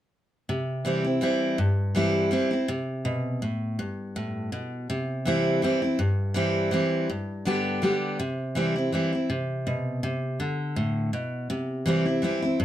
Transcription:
0.49 1.19 C3 medium
0.85 1.04 E3 medium
0.85 1.05 G3 medium
0.85 1.05 C4 medium
0.85 1.03 E4 loud
1.04 1.21 C4 soft
1.04 1.21 E4 medium
1.21 1.57 E3 medium
1.21 1.57 G3 medium
1.21 1.57 C4 medium
1.21 1.58 E4 medium
1.58 2.29 G2 loud
1.95 2.30 E3 medium
1.95 2.31 G3 medium
1.95 2.31 C4 medium
1.95 2.31 E4 loud
2.31 2.51 E3 medium
2.31 2.51 G3 medium
2.31 2.52 C4 medium
2.31 2.50 E4 medium
2.51 2.69 C4 soft
2.51 2.68 E4 medium
2.68 3.39 C3 medium
3.05 3.40 B2 medium
3.42 3.77 A2 medium
3.79 4.49 G2 medium
4.16 4.51 A2 medium
4.52 4.87 B2 medium
4.90 5.59 C3 medium
5.25 5.61 E3 medium
5.25 5.61 G3 medium
5.25 5.61 C4 loud
5.25 5.62 E4 loud
5.62 5.81 E3 medium
5.62 5.82 G3 medium
5.62 5.82 C4 medium
5.62 5.81 E4 medium
5.82 5.99 C4 medium
5.82 5.98 E4 medium
5.99 6.69 G2 loud
6.34 6.70 E3 medium
6.34 6.71 G3 medium
6.34 6.71 C4 medium
6.34 6.71 E4 loud
6.71 7.07 E3 medium
6.71 7.07 G3 medium
6.71 7.08 C4 medium
6.71 7.08 E4 medium
7.10 7.79 G2 medium
7.45 7.81 D3 medium
7.45 7.81 G3 medium
7.45 7.81 B3 loud
7.45 7.82 G4 loud
7.82 8.17 D3 medium
7.82 8.18 G3 medium
7.82 8.18 B3 medium
7.82 8.18 G4 medium
8.19 8.89 C3 medium
8.55 8.75 E3 medium
8.55 8.75 G3 medium
8.55 8.76 C4 loud
8.55 8.75 E4 medium
8.76 8.93 C4 soft
8.76 8.92 E4 medium
8.92 9.12 E3 medium
8.92 9.12 G3 medium
8.92 9.12 C4 medium
8.92 9.11 E4 medium
9.13 9.30 C4 soft
9.13 9.29 E4 medium
9.30 9.99 C3 medium
9.67 10.01 B2 medium
10.03 10.38 C3 medium
10.40 11.10 D3 medium
10.76 11.11 A2 medium
11.13 11.48 B2 medium
11.50 12.20 C3 medium
11.86 12.05 E3 loud
11.86 12.06 G3 loud
11.86 12.06 C4 loud
11.86 12.04 E4 loud
12.06 12.23 C4 soft
12.06 12.22 E4 medium
12.22 12.42 E3 medium
12.22 12.42 G3 medium
12.22 12.43 C4 medium
12.22 12.41 E4 medium
12.42 12.60 C4 medium
12.42 12.59 E4 medium
12.60 12.65 G2 loud

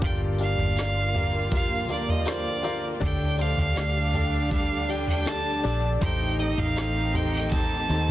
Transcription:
0.01 0.54 G1 loud
0.01 3.02 G2 medium
0.01 1.11 G2 medium
0.01 5.98 D3 medium
0.01 1.11 D3 medium
0.01 2.99 G3 medium
0.01 2.97 A#3 medium
0.01 2.99 A#3 medium
0.01 2.99 F4 medium
0.01 0.38 F4 loud
0.01 1.14 G4 medium
0.01 0.38 G4 medium
0.01 0.38 A#4 medium
0.01 0.39 D5 loud
0.01 0.21 G5 loud
0.01 kick loud
0.01 floor tom loud
0.01 tambourine soft
0.38 1.89 D4 medium
0.38 0.75 F4 medium
0.38 0.75 G4 medium
0.38 0.76 A#4 medium
0.38 0.76 F5 medium
0.38 tambourine soft
0.43 1.50 F5 loud
0.58 1.89 G1 medium
0.58 floor tom medium
0.76 2.63 A#3 medium
0.76 1.12 F4 medium
0.76 1.13 G4 medium
0.76 1.13 A#4 medium
0.76 1.13 D5 medium
0.76 snare loud
0.76 tambourine loud
1.14 1.50 F4 medium
1.14 2.26 G4 medium
1.14 1.50 G4 medium
1.14 1.50 A#4 medium
1.14 1.51 D5 medium
1.14 floor tom medium
1.52 3.09 F3 medium
1.52 1.87 F4 medium
1.52 1.88 G4 medium
1.52 1.88 A#4 medium
1.52 1.88 F5 medium
1.52 1.88 F5 loud
1.52 kick medium
1.52 floor tom medium
1.52 tambourine medium
1.88 2.98 D2 loud
1.88 3.38 D4 medium
1.88 2.24 F4 medium
1.88 2.24 G4 medium
1.88 2.25 A#4 medium
1.88 2.11 D5 medium
1.88 2.25 F5 medium
1.88 tambourine soft
2.09 2.30 D#5 medium
2.09 floor tom medium
2.25 2.62 F4 medium
2.25 2.62 G4 medium
2.25 3.01 G4 medium
2.25 2.62 A#4 medium
2.25 2.63 C5 loud
2.25 2.84 D5 loud
2.25 snare loud
2.25 tambourine medium
2.63 3.09 A#3 medium
2.63 2.99 F4 loud
2.63 2.99 G4 medium
2.63 3.00 A#4 medium
2.63 3.00 F5 loud
2.63 tambourine medium
3.00 3.54 D2 loud
3.00 4.10 A2 medium
3.00 6.01 D3 medium
3.00 5.99 G3 medium
3.00 8.10 A3 medium
3.00 3.36 D4 loud
3.00 6.02 D4 loud
3.00 3.37 G4 medium
3.00 5.99 G4 medium
3.00 4.13 A4 medium
3.00 3.37 A4 loud
3.00 3.38 D5 loud
3.00 3.43 G5 loud
3.00 kick loud
3.00 floor tom loud
3.00 tambourine soft
3.38 3.74 D4 medium
3.38 3.75 G4 medium
3.38 4.88 G4 medium
3.38 3.75 A4 medium
3.38 3.75 C5 medium
3.38 4.52 F5 loud
3.38 tambourine soft
3.57 3.75 D2 medium
3.57 floor tom medium
3.76 5.60 D2 loud
3.76 4.12 D4 medium
3.76 5.63 D4 medium
3.76 4.12 G4 medium
3.76 4.12 A4 medium
3.76 4.13 F5 medium
3.76 snare loud
3.76 tambourine medium
4.14 4.49 D4 medium
4.14 4.49 G4 medium
4.14 5.26 A4 medium
4.14 4.50 A4 medium
4.14 4.50 D5 medium
4.14 floor tom medium
4.14 tambourine soft
4.50 6.01 G3 medium
4.50 4.87 D4 medium
4.50 4.87 G4 medium
4.50 4.87 A4 medium
4.50 4.88 D5 medium
4.50 4.91 F5 loud
4.50 kick medium
4.50 floor tom medium
4.50 tambourine medium
4.88 5.25 D4 medium
4.88 6.02 G4 medium
4.88 5.25 G4 medium
4.88 5.25 A4 medium
4.88 5.25 D5 medium
4.88 5.08 G5 loud
4.88 tambourine soft
5.07 5.30 G5 loud
5.07 floor tom medium
5.25 5.62 D4 loud
5.25 5.62 G4 medium
5.25 6.01 A4 medium
5.25 5.63 A4 medium
5.25 5.63 D5 loud
5.25 5.84 A5 loud
5.25 snare loud
5.25 tambourine medium
5.63 5.99 A#1 medium
5.63 6.00 D4 loud
5.63 6.09 D4 medium
5.63 6.00 G4 loud
5.63 6.00 A4 medium
5.63 6.00 D5 loud
5.63 tambourine medium
6.01 6.54 A1 loud
6.01 7.11 A2 medium
6.01 8.10 D#3 medium
6.01 8.10 A3 medium
6.01 7.10 A3 medium
6.01 8.10 C4 medium
6.01 8.10 D#4 loud
6.01 6.36 D#4 loud
6.01 6.36 G4 loud
6.01 7.12 G4 medium
6.01 8.10 G4 medium
6.01 6.37 A4 medium
6.01 6.38 C5 loud
6.01 6.41 G5 loud
6.01 kick loud
6.01 floor tom loud
6.38 6.74 D#4 medium
6.38 7.88 D#4 medium
6.38 6.74 G4 medium
6.38 6.75 A4 medium
6.38 6.75 C5 medium
6.38 6.59 D#5 loud
6.38 tambourine soft
6.58 7.85 A1 loud
6.58 7.17 F5 loud
6.58 floor tom medium
6.76 7.50 C4 medium
6.76 7.12 D#4 medium
6.76 7.12 G4 medium
6.76 7.12 A4 medium
6.76 7.13 C5 medium
6.76 snare loud
6.76 tambourine loud
7.13 7.50 D#4 medium
7.13 8.10 G4 medium
7.13 7.50 G4 medium
7.13 7.50 A4 medium
7.13 7.50 C5 medium
7.13 7.33 G5 loud
7.13 floor tom medium
7.13 tambourine soft
7.34 7.51 G5 loud
7.51 8.10 C4 medium
7.51 7.87 D#4 medium
7.51 7.88 G4 medium
7.51 7.88 A4 medium
7.51 7.88 C5 medium
7.51 8.10 A5 loud
7.51 kick medium
7.51 floor tom medium
7.51 tambourine medium
7.89 8.10 D#2 loud
7.89 8.10 D#4 medium
7.89 8.10 G4 medium
7.89 8.10 A4 medium
7.89 8.10 C5 medium
7.89 tambourine soft

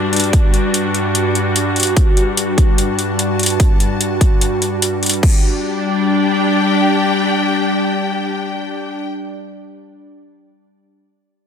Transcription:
0.00 5.19 G2 medium
0.00 5.19 G3 medium
0.00 5.23 G3 medium
0.00 5.22 D4 medium
0.00 5.21 F#4 medium
0.13 closed hi-hat soft
0.16 closed hi-hat medium
0.20 closed hi-hat medium
0.24 closed hi-hat soft
0.33 kick loud
0.33 closed hi-hat medium
0.54 closed hi-hat soft
0.74 closed hi-hat medium
0.94 closed hi-hat soft
1.15 closed hi-hat medium
1.35 closed hi-hat soft
1.56 closed hi-hat medium
1.76 closed hi-hat soft
1.80 closed hi-hat medium
1.83 closed hi-hat medium
1.87 closed hi-hat soft
1.97 kick loud
1.97 closed hi-hat medium
2.17 closed hi-hat soft
2.37 closed hi-hat medium
2.58 kick medium
2.58 closed hi-hat soft
2.63 5.25 A5 medium
2.78 closed hi-hat medium
2.99 closed hi-hat soft
3.19 closed hi-hat medium
3.39 closed hi-hat soft
3.43 closed hi-hat medium
3.46 closed hi-hat medium
3.50 closed hi-hat soft
3.60 kick loud
3.60 closed hi-hat medium
3.80 closed hi-hat medium
4.01 closed hi-hat medium
4.21 kick medium
4.21 closed hi-hat soft
4.41 closed hi-hat medium
4.62 closed hi-hat medium
4.82 closed hi-hat medium
5.03 closed hi-hat soft
5.06 closed hi-hat medium
5.09 closed hi-hat medium
5.14 closed hi-hat soft
5.23 8.96 G3 medium
5.23 8.96 D4 medium
5.23 8.96 D5 medium
5.23 kick loud
5.23 crash medium
5.29 9.02 G4 medium
5.36 9.09 G5 medium

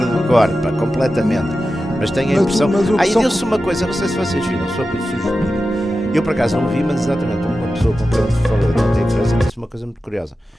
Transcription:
0.00 0.13 A#2 medium
0.00 0.12 G#3 medium
0.00 0.10 A#3 medium
0.00 0.13 C#4 medium
0.00 0.11 F4 medium
0.00 0.11 G#4 medium
0.00 0.12 C5 medium
0.00 0.12 C#5 medium
0.00 7.83 F5 medium
0.00 7.82 F6 medium
0.13 2.36 D#2 medium
0.13 2.36 C#3 medium
0.13 2.34 D#3 medium
0.13 2.36 F#3 medium
0.13 2.34 D#4 medium
0.13 2.35 F4 medium
0.13 2.35 F#4 medium
0.13 2.35 C#5 medium
0.31 high conga medium
0.31 low conga medium
0.96 high conga medium
1.43 high conga medium
1.91 high conga medium
2.36 5.23 F#2 medium
2.36 5.21 F#3 medium
2.36 5.21 C#4 medium
2.36 5.22 F4 medium
2.36 5.23 F4 medium
2.36 5.22 G#4 medium
2.36 5.23 A#4 medium
2.36 high conga medium
2.86 high conga medium
2.86 low conga medium
3.50 high conga medium
3.82 low conga medium
3.98 high conga medium
4.30 low conga medium
4.47 high conga medium
4.93 high conga medium
5.24 6.49 G#3 medium
5.24 6.49 D#4 medium
5.24 6.50 F#4 medium
5.24 6.50 A#4 medium
5.24 6.50 C5 medium
5.41 high conga medium
5.41 low conga medium
6.06 high conga medium
6.37 low conga medium
6.51 7.76 F3 medium
6.51 7.77 D#4 medium
6.51 7.77 G#4 medium
6.51 7.77 C5 medium
6.51 7.78 F5 medium
6.51 high conga medium
7.02 high conga soft
7.49 high conga medium
7.81 8.21 A#1 medium
7.81 9.50 C#3 medium
7.81 9.50 G#3 medium
7.81 9.50 A#3 medium
7.81 kick loud
7.81 low conga medium
7.81 shaker soft
7.98 shaker soft
8.12 8.23 A#3 medium
8.12 8.24 F4 medium
8.12 8.24 G#4 medium
8.12 8.24 C5 medium
8.12 8.24 C#5 medium
8.12 shaker medium
8.29 8.68 A#1 loud
8.29 shaker soft
8.45 cross-stick medium
8.45 shaker soft
8.61 low conga medium
8.61 shaker soft
8.75 9.16 A#1 medium
8.75 9.50 A#3 medium
8.75 9.50 F4 medium
8.75 9.50 G#4 medium
8.75 9.50 C5 medium
8.75 9.50 C#5 loud
8.75 shaker medium
8.93 kick medium
8.93 shaker soft
9.09 shaker soft
9.25 9.50 A#1 medium
9.25 shaker soft
9.40 kick loud
9.40 cross-stick medium
9.40 low conga medium
9.40 shaker medium

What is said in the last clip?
que... de cor, pá, completamente, mas tenho a impressão... Mas, mas Aí são... deu-se uma coisa, não sei se vocês viram, sobre os social media. Eu, por acaso, não vi, mas exatamente uma pessoa com quem eu me falei de ontem em França disse uma coisa muito curiosa: